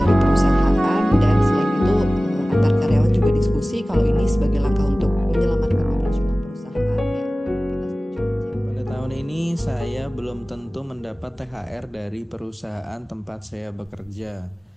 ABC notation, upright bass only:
X:1
M:4/4
L:1/16
Q:"Swing 16ths" 1/4=85
K:F#mix
V:1 name="Upright bass" clef=bass
F,,,4 z2 G,,,2 z2 F,,,2 z2 G,,, z | G,,,4 z2 G,,,6 =G,,,4 | F,,,4 z2 G,,,2 z2 F,,,2 z2 G,,, z | G,,,4 z2 G,,,6 =G,,,4 |
F,,,4 z2 G,,,2 z2 F,,,2 z2 G,,, z |]